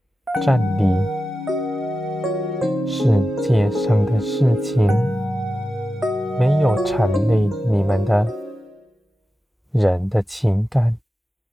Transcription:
0.27 0.34 F5 medium
0.35 0.85 D#3 medium
0.35 0.85 F#3 medium
0.35 0.86 C#4 medium
0.35 1.07 A#4 medium
0.35 1.06 F#5 loud
1.47 2.20 F#4 medium
1.47 2.25 D#5 medium
2.24 2.59 F4 medium
2.24 2.58 C#5 medium
2.61 3.11 C#3 medium
2.61 3.12 F3 soft
2.61 3.00 C4 medium
2.61 2.97 D#4 medium
2.61 2.96 C5 medium
3.00 3.35 C4 medium
3.00 3.38 G#4 medium
3.37 3.72 C#4 medium
3.37 3.72 A#4 medium
3.75 4.56 C4 medium
3.75 4.55 G#4 medium
4.89 7.10 G#2 medium
4.89 7.11 C3 medium
4.89 7.11 F#3 medium
4.89 5.60 A#4 medium
4.89 5.59 F#5 loud
6.02 6.66 F#4 medium
6.02 6.68 D#5 loud
6.69 6.76 D#5 medium
6.77 7.12 F4 medium
6.77 7.11 C#5 loud
7.14 7.64 D#3 medium
7.14 7.64 F#3 medium
7.14 7.52 C#4 medium
7.14 7.50 D#4 medium
7.14 7.52 C5 medium
7.51 7.87 C#4 medium
7.51 7.90 A#4 medium
7.89 8.25 F4 medium
7.89 8.28 C#5 medium
8.27 9.08 F#4 medium
8.27 9.07 D#5 medium

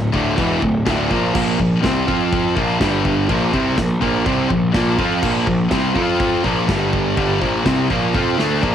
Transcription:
0.00 0.12 D1 medium
0.12 0.36 D1 medium
0.12 0.36 D2 medium
0.12 0.36 A2 medium
0.12 0.37 D3 medium
0.12 kick medium
0.37 0.60 E1 loud
0.37 0.60 E2 loud
0.37 0.61 B2 loud
0.37 0.61 E3 loud
0.37 kick loud
0.37 china medium
0.61 0.85 D1 medium
0.61 0.81 D2 medium
0.61 0.81 A2 medium
0.61 kick medium
0.86 1.09 D1 medium
0.86 1.09 D2 medium
0.86 1.10 A2 loud
0.86 1.10 D3 loud
0.86 kick loud
0.86 snare loud
0.86 china medium
1.10 1.33 A#1 medium
1.10 1.34 A#2 medium
1.10 1.34 F3 medium
1.10 1.34 A#3 loud
1.10 kick loud
1.35 1.57 A#1 medium
1.35 1.58 A#2 medium
1.35 1.58 F3 loud
1.35 1.59 A#3 loud
1.35 kick loud
1.35 china medium
1.35 crash loud
1.59 1.82 A#1 medium
1.59 1.78 A#2 medium
1.59 1.78 F3 medium
1.59 kick medium
1.82 2.06 C2 loud
1.82 2.06 C3 medium
1.82 2.06 G3 medium
1.82 2.06 C4 loud
1.82 kick loud
1.82 snare loud
1.82 china medium
2.07 2.53 F2 loud
2.07 2.54 F3 medium
2.07 2.55 C4 medium
2.07 2.55 F4 medium
2.07 kick medium
2.33 kick loud
2.33 china medium
2.56 2.79 A#1 loud
2.56 2.79 A#2 loud
2.56 2.80 F3 medium
2.56 2.80 A#3 loud
2.56 kick loud
2.80 3.26 G1 medium
2.80 3.28 G2 medium
2.80 3.28 D3 loud
2.80 3.28 G3 medium
2.80 kick loud
2.80 snare loud
2.80 china medium
3.05 kick loud
3.29 3.52 A#1 medium
3.29 3.52 A#2 medium
3.29 3.53 F3 loud
3.29 3.53 A#3 loud
3.29 kick loud
3.29 china medium
3.53 3.76 C2 loud
3.53 3.76 C3 loud
3.53 3.77 G3 medium
3.53 3.77 C4 medium
3.53 kick medium
3.77 4.00 A#1 medium
3.77 3.97 A#2 medium
3.77 3.97 F3 medium
3.77 kick loud
3.77 snare loud
3.77 china medium
4.01 4.24 A#1 loud
4.01 4.25 A#2 medium
4.01 4.25 F3 loud
4.01 4.25 A#3 loud
4.01 kick medium
4.25 4.49 C2 loud
4.25 4.49 C3 loud
4.25 4.50 G3 medium
4.25 4.50 C4 loud
4.25 kick loud
4.25 china medium
4.50 4.73 A#1 medium
4.50 4.69 A#2 medium
4.50 4.70 F3 medium
4.50 kick medium
4.74 4.97 A#1 medium
4.74 4.98 A#2 medium
4.74 4.97 F3 medium
4.74 4.98 A#3 loud
4.74 kick loud
4.74 snare loud
4.74 china medium
4.98 5.21 F2 loud
4.98 5.22 F3 medium
4.98 5.22 C4 loud
4.98 5.22 F4 loud
4.98 kick medium
5.22 5.46 A#1 medium
5.22 5.46 A#2 loud
5.22 5.46 F3 loud
5.22 5.47 A#3 loud
5.22 kick loud
5.22 china medium
5.22 crash medium
5.47 5.70 A#1 medium
5.47 5.67 A#2 medium
5.47 5.67 F3 medium
5.47 kick medium
5.71 5.94 C2 medium
5.71 5.95 C3 loud
5.71 5.95 G3 medium
5.71 5.95 C4 loud
5.71 kick loud
5.71 snare loud
5.71 china medium
5.95 6.41 F2 medium
5.95 6.43 F3 medium
5.95 6.44 C4 medium
5.95 6.44 F4 medium
5.95 kick medium
6.20 kick loud
6.20 china medium
6.44 6.67 A#1 loud
6.44 6.69 A#2 loud
6.44 6.69 F3 medium
6.44 6.69 A#3 medium
6.44 kick medium
6.68 7.14 G1 loud
6.68 7.15 G2 medium
6.68 7.15 D3 medium
6.68 7.16 G3 loud
6.68 kick loud
6.68 snare loud
6.68 china medium
6.93 kick medium
7.16 7.40 G1 medium
7.16 7.40 G2 loud
7.16 7.41 D3 loud
7.16 7.41 G3 loud
7.16 kick loud
7.16 china medium
7.41 7.64 A#1 medium
7.41 7.64 A#2 medium
7.41 7.65 F3 medium
7.41 7.65 A#3 medium
7.41 kick medium
7.65 7.88 C2 loud
7.65 7.89 C3 medium
7.65 7.89 G3 medium
7.65 7.89 C4 loud
7.65 kick loud
7.65 snare loud
7.65 china medium
7.89 8.13 A#1 medium
7.89 8.13 A#2 medium
7.89 8.13 F3 medium
7.89 8.14 A#3 loud
7.89 kick medium
8.14 8.37 F2 medium
8.14 8.38 F3 medium
8.14 8.38 C4 loud
8.14 8.38 F4 loud
8.14 kick loud
8.14 high tom medium
8.38 8.61 D2 loud
8.38 8.62 D3 medium
8.38 8.62 A3 loud
8.38 8.63 D4 loud
8.38 snare medium
8.62 8.74 A#1 medium
8.62 8.74 A#2 medium
8.62 8.74 F3 medium
8.62 8.74 A#3 medium
8.62 kick loud

